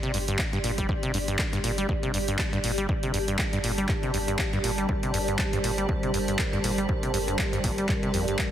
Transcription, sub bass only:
0.14 0.35 G1 medium
0.64 0.85 G1 medium
1.14 1.35 G1 loud
1.64 1.85 G1 loud
2.14 2.35 G1 medium
2.64 2.85 G1 loud
3.14 3.35 G1 loud
3.64 3.85 G1 medium
4.14 4.35 G1 medium
4.64 4.85 G1 loud
5.14 5.35 G1 loud
5.64 5.85 G1 loud
6.14 6.35 G1 medium
6.64 6.85 G1 loud
7.14 7.35 G1 loud
7.64 7.85 G1 loud
8.14 8.35 G1 medium

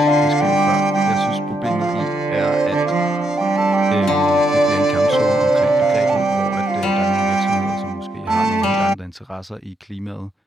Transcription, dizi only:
0.08 0.42 F5 medium
0.41 0.92 G5 loud
0.93 1.33 G5 medium
1.63 1.79 F5 medium
1.79 2.00 F5 medium
1.99 2.32 D5 medium
2.32 2.69 C5 medium
2.68 2.85 D5 medium
2.86 3.19 F5 medium
3.21 3.39 F5 medium
3.38 3.58 G5 medium
3.57 3.75 A5 medium
3.73 4.01 G5 medium
4.02 4.11 F5 medium
4.10 5.11 D5 loud
5.10 5.65 C5 medium
5.64 5.83 D5 medium
5.81 6.11 F5 medium
6.10 6.18 A5 medium
6.16 6.50 G5 medium
6.51 6.69 G5 medium
6.67 6.86 F5 medium
6.85 7.92 G5 medium
8.29 8.56 A5 loud
8.56 8.65 A5 medium
8.64 8.95 G5 loud

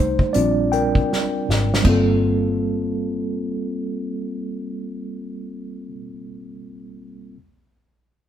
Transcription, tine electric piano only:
0.00 0.34 G3 soft
0.00 0.37 A3 soft
0.00 0.37 D#4 soft
0.00 0.32 C5 medium
0.33 1.43 G3 soft
0.33 1.43 C4 soft
0.33 1.44 D4 medium
0.33 0.70 F4 medium
0.33 0.73 D5 medium
0.72 1.44 A#4 medium
0.72 1.43 G5 medium
1.83 5.86 G3 medium
1.83 5.87 A#3 medium
1.83 5.89 C4 medium
1.87 5.90 F4 medium
1.87 5.92 A4 medium

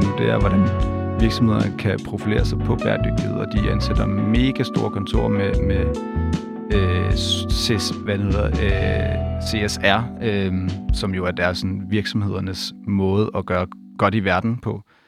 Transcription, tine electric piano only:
0.00 0.20 C#3 medium
0.00 0.20 A3 medium
0.00 0.21 E4 medium
0.00 0.22 F#4 medium
0.79 1.78 A3 medium
0.79 1.78 C#4 medium
0.79 1.79 E4 medium
0.79 1.79 F#4 medium
2.38 3.36 A3 medium
2.38 3.36 B3 medium
2.38 3.37 D4 medium
2.38 3.38 F#4 loud
3.94 4.93 A3 medium
3.94 4.94 B3 medium
3.94 4.94 D4 medium
3.94 4.95 F#4 medium
5.52 6.51 A3 medium
5.52 6.51 B3 medium
5.52 6.52 E4 medium
5.52 6.53 F#4 medium
7.10 8.08 A3 medium
7.10 8.09 B3 medium
7.10 8.10 E4 medium
7.10 8.10 F#4 medium
8.64 12.80 G3 medium
8.68 12.84 B3 medium
8.72 12.89 D4 medium
8.77 12.93 F#5 medium

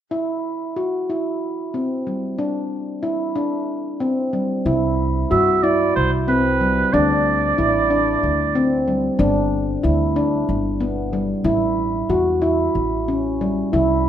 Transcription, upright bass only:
4.66 5.23 C2 medium
5.31 5.89 G2 medium
5.96 6.82 C2 medium
6.94 7.51 D2 medium
7.59 8.15 A1 medium
8.23 9.08 D2 medium
9.19 9.76 G1 medium
9.84 10.41 D2 medium
10.49 11.34 G1 medium
11.44 12.01 A1 medium
12.09 12.67 E2 medium
12.75 13.62 A1 medium
13.73 14.08 C2 medium

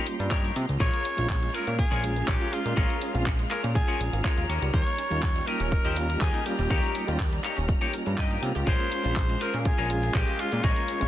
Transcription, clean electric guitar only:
0.19 muted clean electric guitar stroke soft
0.31 0.55 D#4 medium
0.31 0.56 G4 medium
0.31 0.56 A#4 medium
0.31 0.56 C#5 medium
0.80 1.18 F4 loud
0.80 1.18 G#4 loud
0.80 1.18 A#4 loud
0.80 1.18 C#5 loud
1.54 1.67 F4 medium
1.54 1.67 G#4 medium
1.54 1.67 A#4 medium
1.54 1.67 C#5 medium
1.78 muted clean electric guitar stroke soft
1.91 2.03 F4 loud
1.91 2.03 G#4 loud
1.91 2.03 A#4 loud
1.91 2.03 C#5 loud
2.16 muted clean electric guitar stroke soft
2.27 2.52 F4 medium
2.27 2.52 G#4 medium
2.27 2.52 A#4 medium
2.27 2.53 C#5 loud
2.76 3.14 F4 loud
2.76 3.14 G#4 medium
2.76 3.14 A#4 loud
2.76 3.15 C#5 loud
3.50 3.63 F4 medium
3.50 3.63 G#4 medium
3.50 3.64 A#4 medium
3.50 3.64 C#5 medium
3.75 muted clean electric guitar stroke soft
3.88 4.00 F4 loud
3.88 4.00 G#4 loud
3.88 4.00 A#4 loud
3.88 4.00 C#5 loud
4.13 muted clean electric guitar stroke soft
4.24 4.49 F4 medium
4.24 4.49 G#4 medium
4.24 4.48 A#4 medium
4.24 4.48 C#5 medium
4.49 5.28 D#4 medium
4.49 5.28 G4 medium
4.49 5.28 A#4 medium
4.49 5.28 C#5 loud
5.47 5.60 D#4 loud
5.47 5.60 G4 medium
5.47 5.60 A#4 medium
5.47 5.61 D#5 medium
5.72 muted clean electric guitar stroke soft
5.85 5.97 D#4 loud
5.85 5.97 G4 loud
5.85 5.97 A#4 loud
5.85 5.97 C5 loud
6.09 muted clean electric guitar stroke soft
6.21 6.46 D#4 loud
6.21 6.46 G4 medium
6.21 6.46 A#4 medium
6.21 6.46 D#5 medium
6.70 7.08 D#4 loud
6.70 7.08 G4 loud
6.70 7.08 A#4 loud
6.70 7.08 C#5 loud
7.44 7.57 D#4 medium
7.44 7.57 G4 medium
7.44 7.57 A#4 medium
7.44 7.57 C#5 loud
7.68 muted clean electric guitar stroke soft
7.81 7.93 D#4 loud
7.81 7.93 G4 loud
7.81 7.93 A#4 loud
7.81 7.93 C#5 loud
8.06 muted clean electric guitar stroke soft
8.18 8.42 D#4 loud
8.18 8.43 G4 medium
8.18 8.43 A#4 medium
8.18 8.43 D#5 medium
8.67 9.04 F4 loud
8.67 9.04 G#4 medium
8.67 9.05 A#4 loud
8.67 9.05 C#5 loud
9.41 9.54 F4 medium
9.41 9.54 G#4 medium
9.41 9.54 A#4 medium
9.41 9.54 C5 loud
9.66 muted clean electric guitar stroke soft
9.78 9.90 F4 loud
9.78 9.90 G#4 medium
9.78 9.90 A#4 loud
9.78 9.90 C#5 loud
10.03 muted clean electric guitar stroke soft
10.14 10.39 F4 loud
10.14 10.39 G#4 medium
10.14 10.39 A#4 medium
10.14 10.40 D#5 medium
10.64 11.01 F4 loud
10.64 11.01 G#4 loud
10.64 11.01 A#4 loud
10.64 11.02 D#5 loud

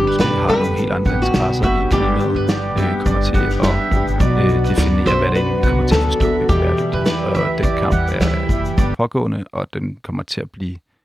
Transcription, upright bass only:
0.19 0.43 B1 medium
0.48 0.95 G1 medium
1.05 1.29 A1 medium
1.34 1.57 B1 medium
1.62 1.86 F#1 medium
1.91 2.15 G1 loud
2.35 2.69 G1 medium
2.76 3.00 F#1 medium
3.06 3.29 G1 medium
3.34 3.58 G1 medium
3.62 3.75 F#1 medium
3.91 4.04 G1 medium
4.07 4.18 G1 medium
4.20 4.67 B1 loud
4.77 5.01 D2 medium
5.06 5.53 B1 medium
5.63 5.87 C2 medium
5.91 6.15 D2 medium
6.20 6.44 D2 medium
6.49 6.72 E2 loud
6.93 7.27 E2 loud
7.35 7.58 D2 medium
7.63 7.87 E2 medium
7.91 8.15 E2 medium
8.20 8.44 D2 medium
8.49 8.72 F#1 medium
8.78 8.95 G1 loud

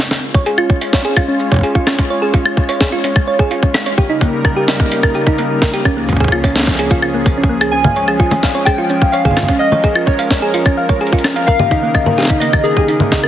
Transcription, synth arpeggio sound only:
0.34 0.44 C#5 medium
0.46 0.55 G#4 loud
0.58 0.67 F4 loud
0.70 0.79 C#4 medium
0.93 1.02 C#5 medium
1.05 1.14 G#4 loud
1.16 1.26 F4 loud
1.28 1.37 C#4 medium
1.52 1.61 C#5 medium
1.63 1.72 G#4 loud
1.75 1.84 F4 loud
1.87 1.96 C#4 medium
2.10 2.19 C#5 medium
2.22 2.31 G#4 loud
2.34 2.43 F4 loud
2.45 2.55 C#4 medium
2.69 2.78 C#5 medium
2.81 2.90 G#4 loud
2.92 3.01 F4 loud
3.04 3.13 C#4 medium
3.27 3.37 C#5 medium
3.39 3.48 G#4 loud
3.51 3.60 F4 loud
3.63 3.72 C#4 medium
3.86 3.95 C#5 medium
3.98 4.07 G4 loud
4.09 4.19 D#4 loud
4.21 4.30 A#3 medium
4.45 4.54 A#4 medium
4.56 4.66 G4 loud
4.68 4.77 D#4 loud
4.80 4.89 A#3 medium
5.03 5.12 A#4 medium
5.15 5.24 G4 loud
5.27 5.36 D#4 loud
5.38 5.48 A#3 medium
5.62 5.71 A#4 medium
5.74 5.83 G4 loud
5.85 5.94 C#4 loud
5.97 6.06 A#3 medium
6.20 6.30 G#4 medium
6.32 6.41 F4 loud
6.44 6.53 C#4 loud
6.56 6.65 A#3 medium
6.79 6.88 G#4 medium
6.91 7.00 F4 loud
7.02 7.08 F4 medium
7.14 7.25 A#3 medium
7.38 7.49 C#4 medium
7.49 7.55 A#3 loud
7.61 7.72 G#4 medium
7.73 7.82 C#4 medium
7.84 7.94 F5 medium
7.96 8.05 C#5 medium
8.08 8.17 G#4 loud
8.20 8.29 F4 loud
8.31 8.40 C#4 medium
8.43 8.52 F5 medium
8.55 8.64 C#5 medium
8.67 8.76 G#4 loud
8.78 8.87 F4 loud
8.90 8.99 C#4 medium
9.02 9.11 F5 medium
9.13 9.22 C#5 medium
9.25 9.34 G#4 loud
9.37 9.46 F4 loud
9.49 9.58 C#4 medium
9.60 9.69 F5 medium
9.72 9.81 C#5 medium
9.84 9.93 G#4 loud
9.95 10.05 F4 loud
10.07 10.16 C#4 medium
10.19 10.28 F5 medium
10.31 10.40 C#5 medium
10.42 10.51 G#4 loud
10.54 10.63 F4 loud
10.66 10.75 C#4 medium
10.77 10.87 F5 medium
10.89 10.98 C#5 medium
11.01 11.10 G#4 loud
11.13 11.22 F4 loud
11.24 11.33 C#4 medium
11.36 11.45 F5 medium
11.48 11.57 A#4 medium
11.59 11.69 G4 loud
11.71 11.80 D#4 loud
11.83 11.92 A#3 medium
11.95 12.04 D#5 medium
12.06 12.15 A#4 medium
12.18 12.27 G4 loud
12.30 12.39 D#4 loud
12.41 12.51 A#3 medium
12.53 12.62 D#5 medium
12.65 12.74 A#4 medium
12.77 12.86 G4 loud
12.88 12.97 D#4 loud
13.00 13.09 A#3 medium
13.12 13.21 D#5 medium
13.24 13.28 A#4 medium

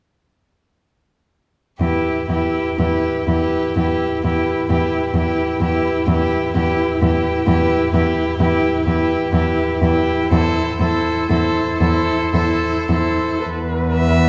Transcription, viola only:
1.81 2.29 E4 soft
2.30 2.78 E4 soft
2.80 3.28 E4 soft
3.29 3.76 E4 soft
3.78 4.24 E4 soft
4.25 4.70 E4 soft
4.71 5.15 E4 soft
5.16 5.61 E4 soft
5.63 6.08 E4 soft
6.10 6.55 E4 soft
6.57 7.02 E4 soft
7.04 7.48 E4 soft
7.49 7.93 E4 soft
7.95 8.40 E4 soft
8.42 8.87 E4 soft
8.88 9.34 E4 soft
9.34 9.82 E4 soft
9.83 10.31 E4 soft
10.32 10.80 E4 soft
10.81 11.29 E4 soft
11.30 11.80 E4 soft
11.82 12.34 E4 soft
12.35 12.90 E4 soft
12.92 13.44 E4 soft
13.45 14.29 B4 soft

